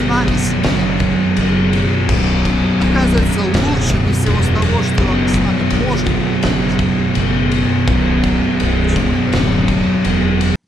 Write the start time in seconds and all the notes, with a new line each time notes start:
Already playing: G1 B1 F#2 B2
0.11 snare
0.27 B1 F#2 B2, kick, ride
0.63 F#1, snare, ride
1.00 kick, ride
1.37 F#1 B1 F#2 B2, ride
1.73 ride
2.09 B0 B1 F#2 B2, kick, crash
2.45 kick, ride
2.81 B0, ride
3.01 snare
3.17 B1 F#2 B2, kick, ride
3.54 D1, snare, ride
3.90 kick, ride
4.25 E1 B1 F#2 B2, ride
4.62 ride
4.98 F#1 B1 F#2 B2, kick, ride
5.34 kick, ride
5.70 G1, ride
5.89 snare
6.06 B1 F#2 B2, kick, ride
6.43 F#1, snare, ride
6.79 kick, ride
7.15 F#1 B1 F#2 B2, ride
7.51 ride
7.87 B0 B1 F#2 B2, kick, ride
8.24 kick, ride
8.60 B0, ride
8.95 B1 F#2 B2, kick, ride
9.33 D1, snare, ride
9.68 kick, ride
10.04 E1 B1 F#2 B2, ride
10.41 ride